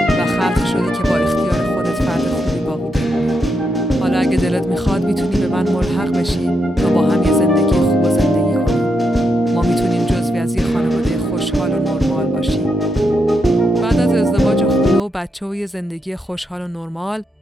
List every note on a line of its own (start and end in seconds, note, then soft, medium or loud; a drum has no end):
0.08 0.49 A#1 medium
0.08 0.40 D#5 medium
0.08 concert bass drum medium
0.08 snare medium
0.23 0.30 A#3 medium
0.23 0.29 D#4 medium
0.23 0.30 G4 medium
0.40 0.46 A#3 medium
0.40 0.46 D#4 medium
0.40 0.46 G4 medium
0.40 0.55 G#4 medium
0.40 snare soft
0.56 0.92 A#1 medium
0.56 0.80 A#4 medium
0.56 concert bass drum medium
0.56 snare medium
0.72 0.78 A#3 soft
0.72 0.78 D4 soft
0.72 0.78 G#4 soft
0.80 0.84 C5 medium
0.87 0.94 A#3 soft
0.87 0.94 D4 soft
0.87 0.94 G#4 soft
0.87 1.03 D5 medium
1.04 1.44 D#2 medium
1.04 1.48 D5 medium
1.04 concert bass drum medium
1.04 snare medium
1.19 1.25 A#3 soft
1.19 1.26 D#4 soft
1.19 1.26 G4 soft
1.35 1.41 A#3 soft
1.35 1.41 D#4 soft
1.35 1.41 G4 soft
1.35 snare soft
1.51 1.92 A#1 medium
1.51 1.99 G3 medium
1.51 2.79 D#5 medium
1.51 concert bass drum medium
1.51 snare medium
1.67 1.73 A#3 soft
1.67 1.73 D#4 soft
1.67 1.73 G4 soft
1.83 1.89 A#3 soft
1.83 1.89 D#4 soft
1.83 1.89 G4 soft
1.83 snare soft
1.98 2.40 D#2 medium
1.98 2.49 C4 medium
1.98 concert bass drum medium
1.98 snare medium
2.15 2.21 A#3 soft
2.15 2.21 D#4 soft
2.15 2.21 G4 soft
2.32 2.37 A#3 soft
2.32 2.38 D#4 soft
2.32 2.38 G4 soft
2.47 2.87 A#1 medium
2.47 2.94 A#3 soft
2.47 concert bass drum medium
2.47 snare medium
2.64 2.70 A#3 soft
2.64 2.70 D#4 soft
2.64 2.70 G4 soft
2.79 2.85 A#3 soft
2.79 2.85 D#4 soft
2.79 2.86 G4 soft
2.94 3.35 D#2 medium
2.94 3.43 A#3 medium
2.94 concert bass drum medium
2.94 snare medium
2.94 crash soft
3.11 3.17 A#3 soft
3.11 3.17 D#4 soft
3.11 3.17 G4 soft
3.11 3.17 G5 soft
3.27 3.33 A#3 soft
3.27 3.33 D#4 soft
3.27 3.33 G4 soft
3.27 3.32 G5 soft
3.27 snare soft
3.41 3.83 A#1 medium
3.41 3.92 D#4 medium
3.41 concert bass drum medium
3.41 snare medium
3.58 3.65 A#3 soft
3.58 3.65 D#4 soft
3.58 3.65 G4 soft
3.58 3.64 G5 soft
3.74 3.81 A#3 soft
3.74 3.81 D#4 soft
3.74 3.81 G4 soft
3.74 3.80 G5 soft
3.74 snare soft
3.90 4.31 D#2 medium
3.90 4.40 C4 medium
3.90 concert bass drum medium
3.90 snare medium
4.06 4.13 A#3 soft
4.06 4.12 D#4 soft
4.06 4.13 G4 soft
4.06 4.12 G5 soft
4.21 4.28 A#3 soft
4.21 4.28 D#4 soft
4.21 4.28 G4 soft
4.21 4.27 G5 soft
4.21 snare soft
4.38 4.79 A#1 medium
4.38 4.88 A#3 medium
4.38 concert bass drum medium
4.38 snare medium
4.53 4.60 A#3 soft
4.53 4.60 D#4 soft
4.53 4.60 G4 soft
4.53 4.59 G5 soft
4.70 4.76 A#3 soft
4.70 4.76 D#4 soft
4.70 4.76 G4 soft
4.70 4.77 G5 soft
4.86 5.26 F2 medium
4.86 5.32 G#3 medium
4.86 concert bass drum medium
4.86 snare medium
5.01 5.07 F3 soft
5.01 5.07 D4 soft
5.01 5.07 G#4 soft
5.01 5.08 F5 soft
5.17 5.23 F3 soft
5.17 5.23 D4 soft
5.17 5.23 G#4 soft
5.17 5.23 F5 soft
5.17 snare soft
5.33 5.73 F2 medium
5.33 6.56 G#3 medium
5.33 concert bass drum medium
5.33 snare medium
5.49 5.56 F3 soft
5.49 5.56 D4 soft
5.49 5.55 G#4 soft
5.49 5.55 F5 soft
5.65 5.72 F3 soft
5.65 5.72 D4 soft
5.65 5.71 G#4 soft
5.65 5.71 F5 soft
5.65 snare soft
5.82 6.22 F2 medium
5.82 concert bass drum medium
5.82 snare medium
5.97 6.03 F3 medium
5.97 6.03 D4 medium
5.97 6.03 G#4 soft
5.97 6.03 F5 soft
6.12 6.19 F3 medium
6.12 6.19 D4 medium
6.12 6.19 G#4 medium
6.12 6.18 F5 medium
6.12 snare soft
6.28 6.69 F2 medium
6.28 concert bass drum medium
6.28 snare medium
6.46 6.51 F3 medium
6.46 6.52 D4 medium
6.46 6.52 G#4 medium
6.46 6.51 F5 soft
6.61 6.67 F3 soft
6.61 6.67 D4 medium
6.61 6.67 G#4 soft
6.61 6.67 F5 medium
6.77 7.19 G2 medium
6.77 7.21 A#3 medium
6.77 7.21 D#4 medium
6.77 7.21 G4 medium
6.77 7.22 D#5 medium
6.77 concert bass drum medium
6.77 snare medium
6.77 crash soft
7.09 snare soft
7.24 7.67 G2 medium
7.24 7.69 A#3 medium
7.24 7.69 D#4 medium
7.24 7.69 G4 medium
7.24 7.35 D#5 medium
7.24 concert bass drum medium
7.24 snare medium
7.47 7.70 D5 medium
7.56 snare soft
7.71 8.14 G#2 medium
7.71 8.63 F3 medium
7.71 8.21 C4 medium
7.71 8.64 D#4 medium
7.71 8.63 F4 medium
7.71 8.67 C5 medium
7.71 concert bass drum medium
7.71 snare medium
8.03 snare soft
8.19 8.55 G#2 medium
8.19 8.51 D4 medium
8.19 concert bass drum medium
8.19 snare medium
8.52 8.65 C4 medium
8.66 9.10 A#2 medium
8.66 9.58 F3 soft
8.66 10.05 A#3 medium
8.66 9.58 D#4 soft
8.66 9.58 F4 soft
8.66 9.62 F5 soft
8.66 concert bass drum medium
8.66 snare medium
8.99 snare soft
9.15 9.57 A#2 medium
9.15 concert bass drum medium
9.15 snare medium
9.46 snare soft
9.62 10.04 A#2 medium
9.62 10.42 A#3 soft
9.62 10.38 D4 soft
9.62 10.38 F4 soft
9.62 10.38 F5 soft
9.62 concert bass drum medium
9.62 snare medium
10.10 10.52 A#2 medium
10.10 concert bass drum medium
10.10 snare medium
10.57 10.98 D#2 medium
10.57 11.06 A#3 medium
10.57 concert bass drum medium
10.57 snare medium
10.57 crash soft
10.74 10.80 G3 soft
10.74 10.80 D#4 soft
10.74 10.80 G4 soft
10.74 10.81 D#5 soft
10.89 10.95 G3 soft
10.89 10.95 D#4 soft
10.89 10.95 G4 soft
10.89 10.95 D#5 soft
10.89 snare soft
11.05 11.45 A#1 medium
11.05 11.52 D#4 medium
11.05 concert bass drum medium
11.05 snare medium
11.21 11.27 G3 soft
11.21 11.27 D#4 soft
11.21 11.27 G4 soft
11.21 11.27 D#5 soft
11.37 11.43 G3 soft
11.37 11.43 D#4 soft
11.37 11.43 G4 soft
11.37 11.43 D#5 soft
11.37 snare soft
11.52 11.93 C2 medium
11.52 11.97 D4 medium
11.52 concert bass drum medium
11.52 snare medium
11.69 11.75 C4 soft
11.69 11.75 D#4 soft
11.69 11.75 G4 soft
11.69 11.76 D#5 soft
11.85 11.91 C4 soft
11.85 11.91 D#4 soft
11.85 11.91 G4 soft
11.85 11.91 D#5 soft
11.85 snare soft
12.01 12.40 G1 medium
12.01 12.50 C4 medium
12.01 concert bass drum medium
12.01 snare medium
12.17 12.23 C4 soft
12.17 12.22 D#4 soft
12.17 12.22 G4 soft
12.17 12.23 D#5 soft
12.33 12.39 C4 soft
12.33 12.39 D#4 soft
12.33 12.39 G4 soft
12.33 12.39 D#5 soft
12.48 12.88 G#1 medium
12.48 12.95 D#4 medium
12.48 concert bass drum medium
12.48 snare medium
12.64 12.70 C4 soft
12.64 12.70 D#4 soft
12.64 12.70 G#4 soft
12.64 12.71 D#5 soft
12.79 12.86 C4 soft
12.79 12.86 D#4 soft
12.79 12.86 G#4 soft
12.79 12.85 D#5 soft
12.79 snare soft
12.96 13.36 D#2 medium
12.96 13.40 G#4 medium
12.96 concert bass drum medium
12.96 snare medium
13.10 13.17 C4 soft
13.10 13.17 D#4 soft
13.10 13.17 G#4 soft
13.10 13.16 D#5 soft
13.27 13.33 C4 soft
13.27 13.33 D#4 soft
13.27 13.33 G#4 soft
13.27 13.33 D#5 soft
13.27 snare soft
13.43 13.83 A#1 medium
13.43 13.93 F4 medium
13.43 concert bass drum medium
13.43 snare medium
13.58 13.65 A#3 medium
13.58 13.65 D4 medium
13.58 13.65 G#4 soft
13.58 13.64 A#4 medium
13.74 13.81 A#3 medium
13.74 13.80 D4 medium
13.74 13.80 G#4 medium
13.74 13.81 A#4 medium
13.74 snare soft
13.91 14.31 F2 medium
13.91 14.38 D4 medium
13.91 concert bass drum medium
13.91 snare medium
14.06 14.12 A#3 medium
14.06 14.12 D4 medium
14.06 14.12 G#4 medium
14.06 14.13 A#4 medium
14.22 14.28 A#3 medium
14.22 14.28 D4 soft
14.22 14.28 G#4 medium
14.22 14.29 A#4 medium
14.37 14.81 C2 medium
14.37 14.98 G3 medium
14.37 14.86 C4 medium
14.37 15.00 D#4 medium
14.37 15.00 G4 medium
14.37 15.00 D#5 medium
14.37 concert bass drum medium
14.37 snare medium
14.37 crash soft
14.70 snare soft
14.85 15.00 C2 medium
14.85 15.00 F4 medium
14.85 concert bass drum medium
14.85 snare medium